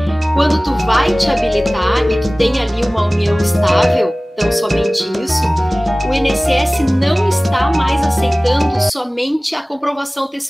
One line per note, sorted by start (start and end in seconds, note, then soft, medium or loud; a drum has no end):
0.00 0.59 D#2 loud
0.07 0.32 D#3 medium
0.07 0.32 D#4 medium
0.07 0.32 D#5 medium
0.07 high conga medium
0.21 0.63 A#5 loud
0.21 high conga soft
0.21 claves medium
0.21 maracas medium
0.36 0.60 F#3 medium
0.36 0.60 F#4 medium
0.36 0.60 A#4 medium
0.36 high conga soft
0.50 high conga loud
0.50 maracas medium
0.65 1.06 A#1 loud
0.65 0.89 F#3 medium
0.65 0.89 F#4 medium
0.65 0.90 A#4 medium
0.65 0.80 G#5 medium
0.65 high conga soft
0.65 maracas soft
0.79 0.94 F#5 loud
0.79 high conga soft
0.79 low conga medium
0.79 claves medium
0.79 maracas medium
0.93 1.06 D#3 medium
0.93 1.06 D#4 loud
0.93 1.08 A#4 medium
0.93 1.06 D#5 medium
0.93 high conga soft
0.93 maracas medium
1.08 1.76 F1 medium
1.08 1.33 F#3 medium
1.08 1.33 F#4 medium
1.08 1.33 A#4 medium
1.08 1.23 C#5 medium
1.08 high conga medium
1.08 maracas medium
1.22 1.37 F5 loud
1.22 high conga medium
1.22 maracas soft
1.37 1.61 D#3 medium
1.37 1.61 D#4 medium
1.37 1.61 D#5 medium
1.37 1.52 D#5 medium
1.37 high conga soft
1.37 claves medium
1.37 maracas medium
1.51 1.67 C#5 loud
1.51 high conga soft
1.51 maracas medium
1.66 1.90 A3 medium
1.66 1.90 A4 medium
1.66 1.90 C5 medium
1.66 1.81 C5 medium
1.66 high conga loud
1.66 claves medium
1.66 maracas medium
1.81 2.08 C2 loud
1.81 1.96 A#4 medium
1.81 maracas soft
1.96 2.08 D#3 medium
1.96 2.08 D#4 medium
1.96 2.06 A4 medium
1.96 2.08 D#5 medium
1.96 high conga soft
1.96 maracas medium
2.10 2.23 C2 medium
2.10 2.34 D#3 loud
2.10 2.34 D#4 medium
2.10 2.35 D#5 medium
2.10 high conga soft
2.10 claves medium
2.24 2.91 A#1 loud
2.24 high conga medium
2.24 maracas medium
2.39 2.63 C#3 medium
2.39 2.63 C#4 medium
2.39 2.63 C#5 loud
2.39 high conga medium
2.39 maracas soft
2.54 high conga soft
2.54 claves medium
2.54 maracas medium
2.68 2.92 F3 medium
2.68 2.92 F4 medium
2.68 2.92 G#4 medium
2.68 high conga soft
2.68 maracas medium
2.83 high conga loud
2.83 maracas medium
2.96 3.37 F2 medium
2.96 3.21 F3 medium
2.96 3.21 F4 medium
2.96 3.21 G#4 medium
2.96 high conga soft
2.96 maracas soft
3.11 high conga soft
3.11 low conga medium
3.11 claves medium
3.11 maracas medium
3.25 3.38 C#3 medium
3.25 3.38 C#4 loud
3.25 3.41 G#4 loud
3.25 3.39 C#5 loud
3.25 high conga soft
3.25 low conga medium
3.25 maracas medium
3.39 3.67 F2 loud
3.39 3.64 F3 medium
3.39 3.64 F4 medium
3.39 3.64 G#4 medium
3.39 3.55 C5 medium
3.39 high conga medium
3.39 maracas medium
3.54 3.68 D#5 loud
3.54 high conga medium
3.54 maracas soft
3.67 3.80 F2 loud
3.67 3.79 B3 loud
3.67 3.79 D#4 loud
3.67 3.79 F4 loud
3.67 3.79 B4 loud
3.67 3.79 D#5 loud
3.67 3.79 F5 loud
3.67 low conga medium
3.67 claves loud
3.67 maracas loud
3.82 3.94 F2 loud
3.82 3.93 B3 loud
3.82 3.93 D#4 loud
3.82 3.93 F4 loud
3.82 3.93 B4 loud
3.82 3.93 D#5 loud
3.82 3.93 F5 loud
3.82 low conga loud
3.82 claves loud
3.82 maracas loud
4.40 4.52 A#1 loud
4.40 4.51 A#3 loud
4.40 4.51 D4 loud
4.40 4.51 F4 loud
4.40 4.51 G#4 loud
4.40 4.51 A#4 loud
4.40 4.51 D5 loud
4.40 low conga loud
4.40 claves loud
4.40 maracas loud
4.70 4.81 A#1 medium
4.70 4.80 A#3 loud
4.70 4.80 D4 loud
4.70 4.80 F4 loud
4.70 4.80 G#4 loud
4.70 4.80 A#4 loud
4.70 4.80 D5 loud
4.70 low conga loud
4.70 claves loud
4.70 maracas loud
4.84 claves medium
4.84 maracas medium
5.00 5.23 F#3 medium
5.00 5.24 F#4 medium
5.00 5.24 A#4 medium
5.00 high conga soft
5.14 high conga loud
5.14 maracas medium
5.28 5.69 D#2 medium
5.28 5.52 D#3 medium
5.28 5.52 D#4 medium
5.28 5.53 D#5 medium
5.28 5.43 A5 loud
5.28 high conga soft
5.28 maracas soft
5.42 5.58 A#5 loud
5.42 high conga soft
5.42 low conga medium
5.42 claves medium
5.42 maracas medium
5.57 5.81 F#3 medium
5.57 5.81 F#4 medium
5.57 5.82 A#4 medium
5.57 5.72 F#5 loud
5.57 high conga soft
5.57 maracas medium
5.71 6.38 G#1 loud
5.71 5.86 F5 medium
5.71 high conga medium
5.71 maracas medium
5.85 5.99 D#3 loud
5.85 5.99 D#4 medium
5.85 5.99 D#5 medium
5.85 6.01 G#5 loud
5.85 high conga medium
5.85 maracas soft
6.00 6.25 D#3 medium
6.00 6.25 D#4 medium
6.00 6.26 D#5 medium
6.00 6.15 F#5 medium
6.00 claves medium
6.00 maracas medium
6.15 6.29 A#4 medium
6.15 high conga soft
6.15 maracas medium
6.29 6.42 D#3 medium
6.29 6.42 D#4 medium
6.29 6.42 D#5 medium
6.29 6.44 D#5 medium
6.29 high conga loud
6.29 claves medium
6.29 maracas medium
6.43 6.84 C#2 medium
6.43 6.68 F3 medium
6.43 6.68 F4 medium
6.43 6.71 F5 loud
6.43 6.69 F5 medium
6.43 maracas soft
6.59 high conga soft
6.59 maracas medium
6.73 6.96 G#3 medium
6.73 6.97 G#4 medium
6.73 6.97 B4 medium
6.73 high conga soft
6.73 claves medium
6.73 maracas medium
6.86 7.54 F#2 loud
6.86 high conga medium
6.86 maracas medium
7.02 7.26 F#3 loud
7.02 7.26 F#4 medium
7.02 7.26 F#5 medium
7.02 high conga medium
7.02 maracas soft
7.16 7.31 A#5 loud
7.16 high conga soft
7.16 claves medium
7.16 maracas medium
7.31 7.55 A#3 medium
7.31 7.54 A#4 medium
7.31 7.45 C#5 medium
7.31 7.55 C#5 medium
7.31 high conga soft
7.31 maracas medium
7.45 7.59 F5 medium
7.45 high conga loud
7.45 maracas medium
7.59 8.00 C#2 loud
7.59 7.84 F#3 loud
7.59 7.84 F#4 medium
7.59 7.84 F#5 medium
7.59 7.74 G#5 loud
7.59 high conga soft
7.59 maracas soft
7.73 7.88 A#5 loud
7.73 high conga soft
7.73 low conga medium
7.73 claves medium
7.73 maracas medium
7.88 8.12 A#3 medium
7.88 8.12 A#4 medium
7.88 8.13 C#5 medium
7.88 8.03 G#5 loud
7.88 high conga soft
7.88 maracas medium
8.02 8.69 D#2 loud
8.02 8.18 F#5 medium
8.02 high conga medium
8.02 maracas medium
8.17 8.29 G3 loud
8.17 8.29 G4 loud
8.17 8.32 F5 loud
8.17 8.30 G5 loud
8.17 high conga medium
8.17 maracas soft
8.31 8.56 G3 medium
8.31 8.56 G4 medium
8.31 8.56 G5 medium
8.31 8.47 G5 medium
8.31 high conga soft
8.31 claves medium
8.31 maracas medium
8.46 8.61 A5 loud
8.46 high conga soft
8.46 maracas medium
8.60 8.72 G3 medium
8.60 8.72 G4 medium
8.60 8.75 F#5 medium
8.60 8.73 G5 medium
8.60 high conga loud
8.60 claves medium
8.60 maracas medium
8.74 8.90 G2 medium
8.74 8.90 G3 loud
8.74 8.90 G4 medium
8.74 8.90 D#5 loud
8.74 8.90 G5 medium
8.74 maracas soft